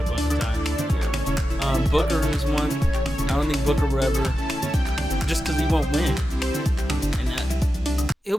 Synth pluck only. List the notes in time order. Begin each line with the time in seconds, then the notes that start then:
0.18 D4 D5
0.30 D3 D4
0.78 D3 D4
0.90 C#4 C#5
1.02 G4 G5
1.14 C#4 C#5
1.26 C#3 C#4
1.50 E4 E5
1.62 C#4 C#5
1.74 E4 E5
1.86 C#4 C#5
2.10 C#4 C#5
2.22 C#3 C#4
2.70 C#3 C#4
2.82 C#4 C#5
2.94 G4 G5
3.06 C#4 C#5
3.18 C#3 C#4
3.42 E4 E5
3.54 C#4 C#5
3.66 E4 E5
3.78 C#4 C#5
4.02 C#4 C#5
4.26 C#3 C#4
4.38 A4 A5
4.50 E4 E5
4.74 D4 D5
4.86 G4 G5
4.98 D4 D5
5.10 D3 D4
5.34 E4 E5
5.46 D4 D5
5.58 E4 E5
5.70 D4 D5
5.94 D4 D5
6.06 D3 D4
6.54 D3 D4
6.66 D4 D5
6.78 G4 G5
6.90 D4 D5
7.02 D3 D4
7.26 E4 E5
7.38 D4 D5
7.50 E4 E5
7.62 D4 D5
7.86 D4 D5
7.98 D3 D4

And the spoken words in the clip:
a bunch of times. Yeah. Um, Booker is one. I don't think Booker will ever, just because he won't win, and uh, he'll